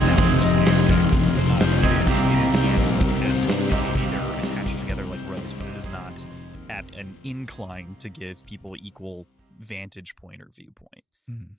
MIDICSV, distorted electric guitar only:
0, 0, Header, 1, 2, 480
1, 0, Start_track
1, 0, Key_signature, -3, "minor"
1, 0, Tempo, 472813
1, 180, Time_signature, 4, 2, 24, 8
1, 11294, End_track
2, 0, Start_track
2, 0, Title_t, "Distorted electric guitar"
2, 0, Program_c, 0, 30
2, 0, Note_on_c, 0, 41, 68
2, 0, Note_on_c, 0, 48, 58
2, 0, Note_on_c, 0, 53, 74
2, 0, Note_on_c, 0, 60, 74
2, 174, Note_off_c, 0, 41, 0
2, 186, Note_on_c, 0, 41, 89
2, 187, Note_off_c, 0, 48, 0
2, 199, Note_off_c, 0, 53, 0
2, 199, Note_on_c, 0, 48, 85
2, 211, Note_on_c, 0, 53, 96
2, 406, Note_off_c, 0, 53, 0
2, 418, Note_on_c, 0, 53, 70
2, 428, Note_off_c, 0, 48, 0
2, 440, Note_on_c, 0, 48, 55
2, 645, Note_off_c, 0, 41, 0
2, 657, Note_on_c, 0, 41, 74
2, 658, Note_off_c, 0, 48, 0
2, 669, Note_off_c, 0, 53, 0
2, 670, Note_on_c, 0, 48, 71
2, 681, Note_on_c, 0, 53, 84
2, 889, Note_off_c, 0, 53, 0
2, 901, Note_on_c, 0, 53, 71
2, 910, Note_off_c, 0, 48, 0
2, 922, Note_on_c, 0, 48, 54
2, 1124, Note_off_c, 0, 41, 0
2, 1136, Note_off_c, 0, 48, 0
2, 1136, Note_on_c, 0, 41, 83
2, 1148, Note_on_c, 0, 48, 96
2, 1149, Note_off_c, 0, 53, 0
2, 1161, Note_on_c, 0, 53, 85
2, 1366, Note_off_c, 0, 53, 0
2, 1378, Note_on_c, 0, 53, 65
2, 1389, Note_off_c, 0, 48, 0
2, 1401, Note_on_c, 0, 48, 47
2, 1585, Note_off_c, 0, 60, 0
2, 1605, Note_off_c, 0, 41, 0
2, 1617, Note_on_c, 0, 41, 68
2, 1620, Note_off_c, 0, 48, 0
2, 1632, Note_off_c, 0, 53, 0
2, 1632, Note_on_c, 0, 48, 68
2, 1644, Note_on_c, 0, 53, 81
2, 1851, Note_off_c, 0, 53, 0
2, 1863, Note_on_c, 0, 53, 67
2, 1873, Note_off_c, 0, 48, 0
2, 1886, Note_on_c, 0, 48, 56
2, 2082, Note_off_c, 0, 41, 0
2, 2085, Note_off_c, 0, 48, 0
2, 2085, Note_off_c, 0, 53, 0
2, 2098, Note_on_c, 0, 48, 80
2, 2116, Note_on_c, 0, 55, 87
2, 2126, Note_on_c, 0, 60, 102
2, 2336, Note_off_c, 0, 60, 0
2, 2341, Note_on_c, 0, 60, 70
2, 2364, Note_off_c, 0, 55, 0
2, 2368, Note_on_c, 0, 55, 56
2, 2575, Note_off_c, 0, 48, 0
2, 2579, Note_on_c, 0, 48, 78
2, 2593, Note_off_c, 0, 55, 0
2, 2597, Note_on_c, 0, 55, 74
2, 2605, Note_off_c, 0, 60, 0
2, 2609, Note_on_c, 0, 60, 83
2, 2812, Note_off_c, 0, 60, 0
2, 2816, Note_on_c, 0, 60, 71
2, 2837, Note_off_c, 0, 55, 0
2, 2841, Note_on_c, 0, 55, 58
2, 3049, Note_off_c, 0, 48, 0
2, 3053, Note_on_c, 0, 48, 91
2, 3057, Note_off_c, 0, 55, 0
2, 3069, Note_on_c, 0, 55, 96
2, 3072, Note_off_c, 0, 60, 0
2, 3076, Note_on_c, 0, 60, 91
2, 3294, Note_off_c, 0, 60, 0
2, 3298, Note_on_c, 0, 60, 65
2, 3309, Note_off_c, 0, 55, 0
2, 3321, Note_on_c, 0, 55, 51
2, 3517, Note_off_c, 0, 48, 0
2, 3529, Note_on_c, 0, 48, 69
2, 3534, Note_off_c, 0, 55, 0
2, 3546, Note_on_c, 0, 55, 80
2, 3553, Note_off_c, 0, 60, 0
2, 3557, Note_on_c, 0, 60, 75
2, 3764, Note_off_c, 0, 60, 0
2, 3768, Note_on_c, 0, 60, 69
2, 3786, Note_off_c, 0, 55, 0
2, 3799, Note_on_c, 0, 55, 58
2, 3992, Note_off_c, 0, 48, 0
2, 4004, Note_on_c, 0, 48, 82
2, 4005, Note_off_c, 0, 55, 0
2, 4018, Note_on_c, 0, 55, 83
2, 4026, Note_off_c, 0, 60, 0
2, 4031, Note_on_c, 0, 60, 91
2, 4252, Note_off_c, 0, 60, 0
2, 4256, Note_on_c, 0, 60, 71
2, 4267, Note_off_c, 0, 55, 0
2, 4279, Note_on_c, 0, 55, 59
2, 4474, Note_off_c, 0, 48, 0
2, 4486, Note_on_c, 0, 48, 75
2, 4491, Note_off_c, 0, 55, 0
2, 4503, Note_on_c, 0, 55, 72
2, 4506, Note_off_c, 0, 60, 0
2, 4510, Note_on_c, 0, 60, 71
2, 4734, Note_off_c, 0, 60, 0
2, 4738, Note_on_c, 0, 60, 74
2, 4749, Note_off_c, 0, 55, 0
2, 4762, Note_on_c, 0, 55, 57
2, 4958, Note_off_c, 0, 48, 0
2, 4970, Note_on_c, 0, 48, 90
2, 4974, Note_off_c, 0, 55, 0
2, 4986, Note_on_c, 0, 55, 88
2, 4988, Note_off_c, 0, 60, 0
2, 4993, Note_on_c, 0, 60, 100
2, 5204, Note_off_c, 0, 60, 0
2, 5208, Note_on_c, 0, 60, 62
2, 5221, Note_off_c, 0, 55, 0
2, 5233, Note_on_c, 0, 55, 49
2, 5442, Note_off_c, 0, 48, 0
2, 5454, Note_on_c, 0, 48, 70
2, 5455, Note_off_c, 0, 55, 0
2, 5468, Note_on_c, 0, 55, 78
2, 5476, Note_off_c, 0, 60, 0
2, 5480, Note_on_c, 0, 60, 84
2, 5684, Note_off_c, 0, 60, 0
2, 5688, Note_on_c, 0, 60, 71
2, 5699, Note_off_c, 0, 55, 0
2, 5712, Note_on_c, 0, 55, 57
2, 5919, Note_off_c, 0, 48, 0
2, 5927, Note_off_c, 0, 55, 0
2, 5934, Note_on_c, 0, 41, 87
2, 5950, Note_on_c, 0, 48, 87
2, 5961, Note_on_c, 0, 53, 93
2, 6159, Note_off_c, 0, 53, 0
2, 6171, Note_on_c, 0, 53, 66
2, 6186, Note_off_c, 0, 48, 0
2, 6198, Note_on_c, 0, 48, 53
2, 6398, Note_off_c, 0, 41, 0
2, 6411, Note_off_c, 0, 48, 0
2, 6411, Note_on_c, 0, 41, 68
2, 6421, Note_off_c, 0, 53, 0
2, 6423, Note_on_c, 0, 48, 71
2, 6433, Note_on_c, 0, 53, 76
2, 6635, Note_off_c, 0, 53, 0
2, 6648, Note_on_c, 0, 53, 63
2, 6658, Note_off_c, 0, 48, 0
2, 6671, Note_on_c, 0, 48, 59
2, 6878, Note_off_c, 0, 41, 0
2, 6890, Note_off_c, 0, 48, 0
2, 6891, Note_on_c, 0, 41, 83
2, 6902, Note_on_c, 0, 48, 83
2, 6904, Note_off_c, 0, 53, 0
2, 6916, Note_on_c, 0, 53, 85
2, 7118, Note_off_c, 0, 53, 0
2, 7131, Note_on_c, 0, 53, 62
2, 7138, Note_off_c, 0, 48, 0
2, 7150, Note_on_c, 0, 48, 49
2, 7358, Note_off_c, 0, 41, 0
2, 7371, Note_on_c, 0, 41, 69
2, 7376, Note_off_c, 0, 48, 0
2, 7385, Note_off_c, 0, 53, 0
2, 7388, Note_on_c, 0, 48, 73
2, 7397, Note_on_c, 0, 53, 76
2, 7601, Note_off_c, 0, 53, 0
2, 7613, Note_on_c, 0, 53, 70
2, 7624, Note_off_c, 0, 48, 0
2, 7636, Note_on_c, 0, 48, 54
2, 7837, Note_off_c, 0, 48, 0
2, 7838, Note_off_c, 0, 41, 0
2, 7839, Note_off_c, 0, 53, 0
2, 7849, Note_on_c, 0, 48, 86
2, 7863, Note_on_c, 0, 55, 89
2, 7870, Note_off_c, 0, 60, 0
2, 7874, Note_on_c, 0, 60, 97
2, 8077, Note_off_c, 0, 60, 0
2, 8089, Note_on_c, 0, 60, 72
2, 8107, Note_off_c, 0, 55, 0
2, 8119, Note_on_c, 0, 55, 51
2, 8312, Note_off_c, 0, 48, 0
2, 8323, Note_off_c, 0, 55, 0
2, 8325, Note_on_c, 0, 48, 71
2, 8336, Note_off_c, 0, 60, 0
2, 8336, Note_on_c, 0, 55, 78
2, 8348, Note_on_c, 0, 60, 78
2, 8558, Note_off_c, 0, 60, 0
2, 8570, Note_on_c, 0, 60, 71
2, 8582, Note_off_c, 0, 55, 0
2, 8594, Note_on_c, 0, 55, 59
2, 8798, Note_off_c, 0, 48, 0
2, 8810, Note_on_c, 0, 48, 87
2, 8813, Note_off_c, 0, 55, 0
2, 8822, Note_off_c, 0, 60, 0
2, 8825, Note_on_c, 0, 55, 88
2, 8834, Note_on_c, 0, 60, 94
2, 9037, Note_off_c, 0, 60, 0
2, 9049, Note_on_c, 0, 60, 57
2, 9063, Note_off_c, 0, 55, 0
2, 9075, Note_on_c, 0, 55, 51
2, 9282, Note_off_c, 0, 48, 0
2, 9294, Note_on_c, 0, 48, 73
2, 9297, Note_off_c, 0, 55, 0
2, 9306, Note_off_c, 0, 60, 0
2, 9309, Note_on_c, 0, 55, 63
2, 9318, Note_on_c, 0, 60, 74
2, 9519, Note_off_c, 0, 60, 0
2, 9531, Note_on_c, 0, 60, 62
2, 9547, Note_off_c, 0, 55, 0
2, 9560, Note_on_c, 0, 55, 51
2, 9760, Note_off_c, 0, 60, 0
2, 9762, Note_off_c, 0, 48, 0
2, 9774, Note_off_c, 0, 55, 0
2, 11294, End_track
0, 0, End_of_file